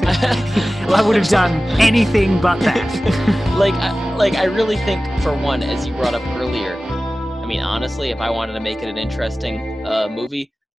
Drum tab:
TB |x-x-x-x-x-x-x---|x-x-x-x-x-x-x---|----------------|
SD |----o-------o---|----o-------o---|----------------|
FT |o-------o--o-oo-|o-------o--o-oo-|----------------|
BD |o-------o-o-----|o-------o-------|----------------|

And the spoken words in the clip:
I would have done anything but that. like I, like i really think for one as you brought up earlier i mean honestly if i wanted to make it an interesting uh movie